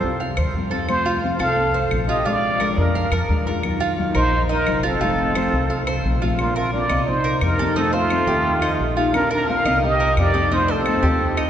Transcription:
Already playing: A4 C5
0.03 C2 G3 C4 F4
0.20 F5, muted nylon-string guitar stroke
0.37 D#2 C5, claves
0.54 F2 F3 G3 C4 F4
0.71 G3 C4 F4 A4
0.88 C3 F3 A3 C4 F4 C5, claves
1.06 F4
1.22 C3 F3 A3 C4 F4
1.39 C2 A3 C4 F4 A4 F5, claves
1.57 muted nylon-string guitar stroke
1.74 C5
1.91 A#1 F3 A3 C4 F4, claves
2.08 F3 A3 C4 F4 G4 D#5
2.25 F3 G#3 D4 F4 D5
2.60 F3 G#3 D4 F4 A#4, claves
2.77 F2 G#3 D4 F4 A#4
2.94 F5, muted nylon-string guitar stroke
3.12 F2 A#4, claves
3.29 D#2 F3 G#3 D4 F4
3.46 G#3 D4 F4 A#4
3.63 D#3 F#3 A#3 F4, claves
3.80 F4
3.97 D#3 F#3 A#3 F4
4.13 A#1 F#3 A#3 D#4 F4 A#4 C5, claves
4.31 muted nylon-string guitar stroke
4.49 D#4 A#4 D#5
4.66 F1 D#3 F#3 A#3 F4, claves
4.83 F#3 A#3 C4 F4 A4
5.01 C3 F3 A3 C4 F4
5.35 C3 F3 A3 C4 F4 C5, claves
5.52 C2 A3 C4 F4
5.70 F5, muted nylon-string guitar stroke
5.87 C2 C5, claves
6.04 A#1 F3 A3 C4 F4
6.22 F3 A3 C4 F4
6.39 D3 A#3 C4 F4, claves
6.55 A3 F4 A#4
6.73 D3 A#3 C4 F4 D5
6.89 C2 A#3 C4 F4 D#5, claves
7.06 D#4 C5, muted nylon-string guitar stroke
7.24 A#4
7.41 F2 D#3 A#3 C4 D#4 G4 A#4, claves
7.59 D#3 A#3 C4 G4 A4
7.75 C3 D#3 A3 C4 D#4 F4 A4
7.93 A3 F4 C5
8.10 C3 D#3 A3 C4 F4, claves
8.27 D#2 A3 C4 F4 G4
8.45 muted nylon-string guitar stroke
8.62 D#4, claves
8.79 A#1 D#3 A#3 D#4 G4
8.96 A#3 D#4 F4 G4
9.13 D3 A#3 C4 D4 F4 A#4, claves
9.31 D4 A#4
9.48 D3 A#3 C4 F4 A#4 F5
9.65 C2 A#3 C4 F4 D#5, claves
9.83 G4 D#5, muted nylon-string guitar stroke
10.00 A#4
10.17 F2 D#3 A#3 C4 G4 D5, claves
10.34 D#3 A#3 C4 G4 A4
10.51 C3 D#3 A3 C4 D#4 F4 C5
10.68 C4 A4 C5
10.86 C3 D#3 A3 C4 F4, claves
11.02 D#2 A3 C4 F4 G4
11.19 muted nylon-string guitar stroke
11.37 D#4, claves

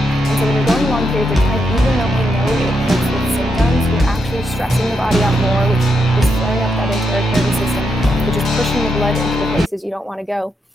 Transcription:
Already playing: C#1 C#2 C#3
0.25 crash
0.66 D1 D2 D3, snare, crash
1.36 F#1 F#2 F#3, kick, crash
1.77 B0 B1 B2, kick, crash
2.46 C#1 C#2 C#3, crash
2.88 B0 B1 B2, snare, crash
3.58 E1 E2 E3, kick, crash
4.00 B0 B1, kick, crash
4.69 B0 B1, crash
5.10 B0 B1 B2, snare, crash
5.81 crash
6.22 A1 A2 A3, kick, crash
6.92 crash
7.33 B0 B1 B2, snare, crash
8.03 D1 D2 D3, kick, crash
8.45 crash
9.15 crash
9.56 E1 E2 E3, snare

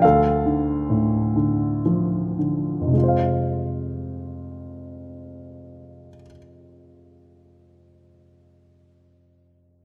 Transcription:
0.02 D2 A4 F5
0.46 D3
0.90 A2
1.36 D3
1.86 F3
2.39 D3
2.81 F2
2.87 C3
2.92 G#3
2.97 F4
3.03 C5
3.08 F5

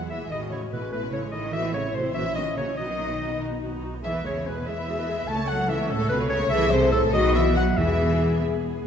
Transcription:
Already playing: E2 F#3 G#4 F#5
0.00 G#3 G#4
0.10 E3 B3 E4 E5
0.21 G#3 G#4
0.30 A1 D#3 A3 E4 F#4 D#5
0.41 G#3 C#4
0.51 C#3 A3 E4 C#5
0.62 G#3 C#4
0.71 B2 A3 E4 B4
0.82 G#3 C#4
0.92 B2 A3 E4 B4
1.03 G#3 C#4
1.12 C#3 A3 E4 C#5
1.23 G#3 C#4
1.32 D#3 A3 E4 D#5
1.43 G#3 C#4
1.53 E3 A3 F#4 E5
1.64 C4 E4
1.74 C#3 A3 F#4 C#5
1.84 C4 E4
1.93 C3 A3 F#4 C5
2.04 C4 E4
2.13 A#1 E3 A#3 C#4 F#4 E5
2.25 C#4 E4
2.35 D#3 A#3 F#4 D#5
2.45 C#4 E4
2.56 C#3 A#3 F#4 C#5
2.66 C#4 E4
2.76 B1 D#3 D#4 F#4 D#5
2.88 B3 D#4
2.99 D#4 F#4
3.10 B3 D#4
3.20 D#4 F#4
3.30 B3 D#4
3.41 D#4 F#4
3.52 B3 D#4
3.62 D#4 F#4
3.71 B3 D#4
3.83 D#4 F#4
3.93 B3 D#4
4.03 E2 E3 G#3 G#4 E5
4.14 B3 B4
4.24 C#3 G#3 G#4 C#5
4.35 B3 B4
4.46 B2 G#3 G#4 B4
4.57 B3 B4
4.67 E3 G#3 E4 G#4 E5
4.78 B3 B4
4.87 G#3 F#4 G#4
4.98 B3 B4
5.07 G#3 G#4
5.19 B3 B4
5.28 C#2 A3 C#4 A4 A5
5.39 A3 C#5
5.48 F#3 C#4 A4 F#5
5.58 A3 C#5
5.69 E3 C#4 A4 E5
5.78 A3 C#5
5.89 A2 C#4 A4
5.99 A3 C#5
6.09 B2 C#4 A4 B4
6.19 A3 C#5
6.29 C#3 C#4 A4 C#5
6.39 A3 C#5
6.50 C2 E3 A3 G#4 A4 E5
6.71 C3 C5
6.92 A2 A4
7.12 B1 D#3 B3 F#4 D#5
7.34 E3 E5
7.54 F#3 F#5
7.77 E2 E3 B3 G#4 E5

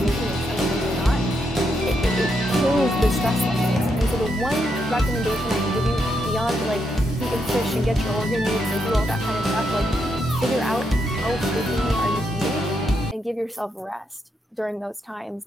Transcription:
0.07 E1 E3 B3 D4 G#4, kick, crash
0.33 E1, crash
0.57 E1, snare, crash
0.81 E1, crash
1.06 B1, kick, crash
1.31 E1, crash
1.55 E1, snare, crash
1.79 D6, crash
1.91 kick
2.03 B1 B2 F#3 A3 D#4 F#4 B5, kick, crash
2.18 A5
2.28 B1 B5, crash
2.40 G5
2.51 F#1 D5, snare, crash
2.65 B4
2.77 B1 F#4, crash
3.02 B1, kick, crash
3.17 snare
3.26 B1, crash
3.51 B1, snare
3.76 D#2, mid tom
3.89 floor tom
4.00 E1 E2 B2 E3, kick, open hi-hat
4.26 E1 E2 B2 B5, open hi-hat
4.40 A5
4.50 D2 D3 A3 D4 D6, snare, open hi-hat
4.65 B5
4.75 G5, open hi-hat
4.90 E5
4.98 E1 E2 B2 B5, kick, open hi-hat
5.13 G5, snare
5.23 E1 E2 B2 E3, open hi-hat
5.28 D5
5.49 G1 G2 D3 G3 D5, snare, open hi-hat
5.73 E1 E2 B2, open hi-hat
5.86 kick
5.98 E1 E2 B2 E3, kick, open hi-hat
6.23 E1 E2 B2, open hi-hat
6.47 D2 D3 A3 D4, snare, open hi-hat
6.73 open hi-hat
6.96 E1 E2 B2, kick, open hi-hat
7.21 E1 E2 B2 E3, open hi-hat
7.47 G1 G2 D3 G3, snare, open hi-hat
7.72 E1 E2 B2, open hi-hat
7.84 kick
7.96 A1 A2 E3 A3, kick, open hi-hat
8.20 A1 A2 E3 B5, open hi-hat
8.35 A5
8.45 G1 G2 D3 G3 D6, snare, open hi-hat
8.61 B5
8.70 G5, open hi-hat
8.86 E5
8.95 A1 A2 E3 B5, kick, open hi-hat
9.09 G5
9.20 A1 A2 E3 A3 E5, open hi-hat
9.44 C2 C3 G3 C4 E5, snare, open hi-hat
9.69 A1 A2 E3 A3, open hi-hat
9.81 kick
9.92 E1 E2 B2 E3, kick, open hi-hat
10.17 E1 E2 B2, open hi-hat
10.41 D2 D3 A3 D4, snare, open hi-hat
10.67 open hi-hat
10.91 E1 E2 B2 B5, kick, open hi-hat
11.06 C#6, snare
11.15 E1 E2 B2 E3 B5, open hi-hat
11.29 G#5
11.40 G1 G2 D3 G3 F#5, snare, open hi-hat
11.52 G#5
11.64 E1 E2 B2 E3 F#5, open hi-hat
11.77 E5, kick
11.90 A1 A2 E3 A3 C#5, kick, open hi-hat
12.15 A1 A2 E3 G4, open hi-hat
12.39 G1 G2 D3 G3, snare, open hi-hat
12.64 open hi-hat
12.88 A1 A2 E3, kick, open hi-hat

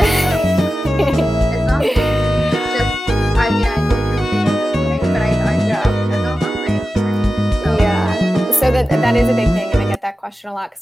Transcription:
0.01 F#1 A#3 D#4 E4 F#4 G#4 F#5, kick, closed hi-hat
0.30 E4 E5, closed hi-hat
0.44 F#2
0.57 A#3 D#4 E4 G#4 D#5, snare, closed hi-hat
0.85 C#2 C#4 C#5, closed hi-hat
1.12 D#2 A#3 C#4 E4 G#4 E5, snare, closed hi-hat
1.17 E4
1.27 A#1
1.41 kick, closed hi-hat
1.69 D#2, kick, closed hi-hat
1.95 G#1 B3 D#4 F#4 A#4 D#5, kick, closed hi-hat
2.24 closed hi-hat
2.38 D#2
2.51 B3 D#4 F#4 A#4 F#5, snare, closed hi-hat
2.65 muted fretless electric bass stroke
2.79 G#1, closed hi-hat
2.94 muted fretless electric bass stroke
3.07 G#1 B3 D#4 F#4 G#4 A#4 G#5, closed hi-hat
3.35 A#4 A#5, kick, closed hi-hat
3.50 G#2
3.63 G#4 G#5, kick, closed hi-hat
3.77 D#2
3.90 G#1 B3 D#4 F#4 A#4, kick, closed hi-hat
4.18 F#4 F#5, closed hi-hat
4.32 G#2
4.45 B3 D#4 F#4 G#4 D#5, snare, closed hi-hat
4.74 D#2 C#4 C#5, closed hi-hat
5.00 F#2 D#3 B3 F#4 A#4 E5, snare
5.06 D#4
5.16 B1
5.31 snare
5.45 snare
5.57 G#2, snare
5.72 snare
5.82 G#2 B3 D#4 F#4 A#4 D#5, kick, crash
6.10 D#5, closed hi-hat
6.27 D#2
6.39 B3 D#4 F#4 G#4 F#5, snare, closed hi-hat
6.55 muted fretless electric bass stroke
6.67 G#2 E5, closed hi-hat
6.82 muted fretless electric bass stroke
6.95 G#2 B3 D#4 F#4 A#4 D#5, closed hi-hat
7.24 kick, closed hi-hat
7.37 G#2
7.52 kick, snare, closed hi-hat
7.65 D#2
7.78 F#2 A#3 D#4 E4 G#4 F#5, kick, closed hi-hat
8.08 E5, closed hi-hat
8.21 F#3
8.34 A#3 D#4 E4 G#4 D#5, snare, closed hi-hat
8.62 C#2 C#5, closed hi-hat
8.89 D#3 A#3 C#4 E4 F#4 E5, closed hi-hat
9.05 A#2
9.18 kick, closed hi-hat
9.46 F#3, kick, closed hi-hat
9.72 G#2 B3 D#4 F#4 A#4 D#5, kick, closed hi-hat

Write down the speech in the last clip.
you know. It's not me. It's just. I mean, I go through phases, right? But I, I, Yeah. I, I'm not hungry in the morning, and so yeah. So that that is a big thing, and I get that question a lot because